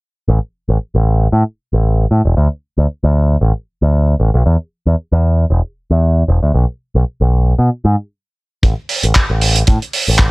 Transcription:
0.28 A1
0.69 A1
0.95 A1
1.32 A2
1.73 A1
2.11 A2
2.25 E1
2.37 D2
2.78 D2
3.04 D2
3.41 A1
3.82 D2
4.20 A1
4.34 B1
4.46 E2
4.86 E2
5.12 E2
5.50 E1
5.91 E2
6.28 E1
6.43 D2
6.54 B1
6.95 B1
7.21 B1
7.59 B2
7.85 G#2
8.63 A1, kick, closed hi-hat
8.89 open hi-hat
9.03 A1, closed hi-hat
9.15 kick, clap, closed hi-hat
9.30 A1
9.41 open hi-hat
9.56 closed hi-hat
9.67 A2, kick, closed hi-hat
9.82 closed hi-hat
9.93 open hi-hat
10.08 A1
10.18 kick, clap

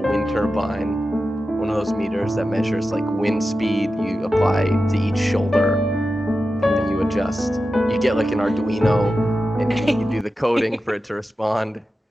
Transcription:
0.04 D2 C5
0.42 A3
0.77 D4
1.12 A3
1.48 E4
1.87 A3
2.22 A2
2.57 A3
2.91 D4
3.27 A3
3.63 E4
3.99 A3
4.32 G1 A4
4.71 A3
5.13 B3
5.53 A3 D5
5.92 D4
6.27 A3
6.63 D2 C#5
7.02 A3
7.38 B3
7.73 A3 B4
8.12 D4
8.47 A3
8.81 A1 A4
9.17 A3
9.55 B3
9.91 A3

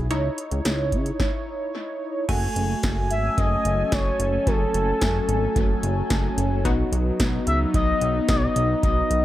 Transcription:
Already playing: B1
0.11 C#2 D#4 E4 C#5, closed hi-hat
0.38 closed hi-hat
0.51 C#2, closed hi-hat
0.65 C#2, snare, closed hi-hat
0.92 C#3, kick, closed hi-hat
1.06 closed hi-hat
1.20 kick, snare
2.29 F#1 F#3 A3 C#4 F#4 A4 G#5, kick, closed hi-hat, crash
2.56 F#1, closed hi-hat
2.83 F#1, kick, snare, closed hi-hat
3.10 G#1 E5, closed hi-hat
3.38 F#1 D#5, kick, closed hi-hat
3.65 F#1, closed hi-hat
3.92 F#1 C#5, kick, snare, closed hi-hat
4.20 F#1, closed hi-hat
4.47 F#1 A4, kick, closed hi-hat
4.74 F#1, closed hi-hat
5.01 F#1, kick, snare, closed hi-hat
5.29 G#1, closed hi-hat
5.56 F#1, kick, closed hi-hat
5.83 F#1, closed hi-hat
6.10 F#1, kick, snare, closed hi-hat
6.38 F#1, closed hi-hat
6.65 B1 B3 D#4 F#4, kick, closed hi-hat
6.92 B1, closed hi-hat
7.20 B1, kick, snare, closed hi-hat
7.47 C#2 E5, closed hi-hat
7.74 B1 D#5, kick, closed hi-hat
8.01 B1, closed hi-hat
8.29 B1 D#5, kick, snare, closed hi-hat
8.36 C#5
8.43 D#5
8.56 B1, closed hi-hat
8.83 B1 D#5, kick, closed hi-hat
9.11 B1, closed hi-hat

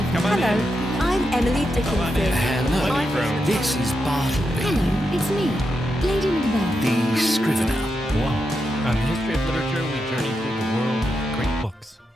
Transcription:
Already playing: E1 E2 B2 E3
0.17 B1 B2 F#3 B3, snare, crash
0.59 crash
1.01 D2 D3 A3 D4, kick, crash
1.42 E1 E2 B2 E3, kick, crash
1.84 snare, crash
2.25 B1 B2 F#3 B3, kick, crash
2.67 D2 D3 A3 D4, kick, crash
3.09 crash
3.51 C2 C3 G3 C4, snare, crash
3.93 crash
4.34 E1 E2 B2 E3, kick, crash
4.75 G1 G2 D3 G3, kick, crash
5.18 snare, crash
5.60 E1 E2 B2 E3, kick, crash
6.01 D2 D3 A3 D4, kick, crash
6.43 crash
6.85 A2 A3 E4 A4, snare, crash
7.26 crash
7.67 C3 C4 G4 C5, kick, crash
8.09 D2 D3 A3 D4, kick, crash
8.50 snare, crash
8.92 A2 A3 E4 A4, kick, crash
9.34 C3 C4 G4 C5, kick, crash
9.76 crash
10.18 A2 A3 E4 A4, snare, crash
10.61 crash
11.02 D2 D3 A3 D4, kick, crash
11.44 E2 E3 B3 E4, kick, crash

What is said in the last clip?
of Come on Hello. in. I'm Emily Come on in. Dickinson. Plenty Hello, of room. this is Bartleby, Hello, it's me, Lady Macbeth. the I'm scrivener. Whoa. On the history of literature, we journey through the world of great books,